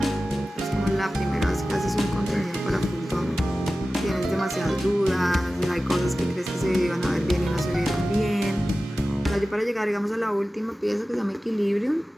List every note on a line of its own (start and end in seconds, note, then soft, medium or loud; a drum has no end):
0.00 0.24 G#1 medium
0.00 0.45 D#3 medium
0.00 0.45 G#3 medium
0.00 0.45 C#4 medium
0.00 0.45 F#4 medium
0.00 0.45 A#4 medium
0.00 0.55 G#5 medium
0.00 snare loud
0.00 ride medium
0.30 0.42 C#2 medium
0.30 snare soft
0.30 ride medium
0.30 low conga soft
0.57 1.42 D#3 medium
0.57 1.42 G#3 medium
0.57 1.42 C#4 medium
0.57 1.42 F#4 medium
0.57 1.41 G#4 medium
0.57 muted fretless electric bass stroke soft
0.57 snare soft
0.57 ride medium
0.61 1.12 F5 medium
0.72 0.96 G#1 medium
0.72 low conga medium
0.87 ride medium
0.87 high conga medium
1.01 low conga soft
1.14 1.38 C#2 medium
1.14 1.67 G5 medium
1.14 ride medium
1.14 low conga soft
1.41 1.78 D#2 medium
1.41 1.87 C3 medium
1.41 1.87 F3 medium
1.41 1.87 A#3 medium
1.41 1.87 D#4 medium
1.41 1.87 G#4 medium
1.41 kick loud
1.41 ride medium
1.41 high conga medium
1.70 2.52 G#5 medium
1.70 ride medium
1.70 low conga medium
1.85 2.20 A#1 medium
1.98 2.41 C3 medium
1.98 2.42 F3 medium
1.98 2.42 A#3 medium
1.98 2.42 D#4 medium
1.98 2.42 G#4 medium
1.98 snare loud
1.98 ride medium
2.13 high conga medium
2.13 low conga soft
2.26 2.39 D#2 medium
2.26 snare soft
2.26 ride medium
2.42 low conga soft
2.54 3.36 C3 medium
2.54 3.38 F3 medium
2.54 3.37 A#3 medium
2.54 3.38 D#4 medium
2.54 3.39 G#4 medium
2.54 muted fretless electric bass stroke soft
2.54 ride medium
2.69 2.93 A#1 medium
2.69 low conga medium
2.83 ride medium
2.83 high conga loud
3.10 3.35 D#2 loud
3.10 ride medium
3.10 low conga soft
3.38 3.74 F2 medium
3.38 3.83 C3 medium
3.38 3.84 F3 medium
3.38 3.83 A#3 medium
3.38 3.84 D#4 medium
3.38 3.84 G4 loud
3.38 kick loud
3.38 ride medium
3.38 high conga loud
3.66 snare soft
3.66 ride medium
3.66 low conga loud
3.81 4.16 C2 medium
3.94 4.37 C3 medium
3.94 4.38 F3 medium
3.94 4.38 A#3 medium
3.94 4.38 D#4 medium
3.94 4.38 F4 medium
3.94 snare loud
3.94 ride medium
4.09 4.24 D#5 medium
4.09 high conga medium
4.22 4.35 F2 medium
4.22 4.37 E5 medium
4.22 ride medium
4.22 low conga soft
4.39 4.52 F5 medium
4.50 5.37 C3 medium
4.50 5.37 F3 medium
4.50 5.37 A#3 medium
4.50 5.37 D#4 medium
4.50 5.37 G4 medium
4.50 4.66 D#5 medium
4.50 muted fretless electric bass stroke soft
4.50 ride medium
4.65 4.89 C2 medium
4.65 low conga medium
4.69 4.76 C5 medium
4.78 snare soft
4.78 ride medium
4.93 low conga soft
5.06 5.30 F2 loud
5.06 snare soft
5.06 ride medium
5.06 low conga soft
5.34 5.70 F2 medium
5.34 kick loud
5.34 ride medium
5.34 high conga loud
5.62 snare soft
5.62 ride medium
5.62 low conga loud
5.77 6.12 C2 medium
5.90 6.33 C3 medium
5.90 6.34 F3 medium
5.90 6.34 A#3 medium
5.90 6.34 D#4 medium
5.90 6.34 A#4 medium
5.90 snare loud
5.90 ride medium
6.05 high conga medium
6.18 6.30 F2 medium
6.18 snare soft
6.18 ride medium
6.18 low conga soft
6.46 7.30 C3 medium
6.46 7.30 F3 medium
6.46 7.30 A#3 medium
6.46 7.30 D#4 medium
6.46 7.31 A#4 medium
6.46 muted fretless electric bass stroke soft
6.46 snare soft
6.46 ride medium
6.61 6.84 C2 medium
6.61 low conga medium
6.75 ride medium
6.75 high conga medium
6.89 low conga soft
7.02 7.27 D2 loud
7.02 snare soft
7.02 ride medium
7.02 low conga soft
7.30 7.66 C#2 loud
7.30 7.75 A#2 medium
7.30 7.75 D#3 medium
7.30 7.75 G#3 medium
7.30 7.75 C#4 medium
7.30 7.75 F#4 medium
7.30 kick loud
7.30 ride medium
7.30 high conga loud
7.47 7.59 B4 medium
7.58 7.72 D#5 medium
7.58 ride medium
7.58 low conga medium
7.72 8.08 G#1 medium
7.72 7.87 F#5 loud
7.85 8.29 A#2 medium
7.85 8.29 D#3 medium
7.85 8.29 G#3 medium
7.85 8.29 C#4 medium
7.85 8.29 F4 medium
7.85 8.67 F5 medium
7.85 snare loud
7.85 ride medium
8.00 high conga medium
8.14 8.26 C#2 medium
8.14 ride medium
8.14 low conga soft
8.42 9.26 A#2 medium
8.42 9.25 D#3 medium
8.42 9.24 G#3 medium
8.42 9.26 C#4 medium
8.42 9.26 F4 medium
8.42 muted fretless electric bass stroke soft
8.42 snare soft
8.42 ride medium
8.57 8.80 G#1 medium
8.69 ride medium
8.69 high conga medium
8.84 low conga soft
8.97 9.21 C#2 loud
8.97 ride medium
9.25 9.36 D#2 loud
9.25 9.35 D#3 loud
9.25 9.35 G#3 loud
9.25 9.35 A#3 loud
9.25 kick medium
9.25 snare medium
9.25 high conga medium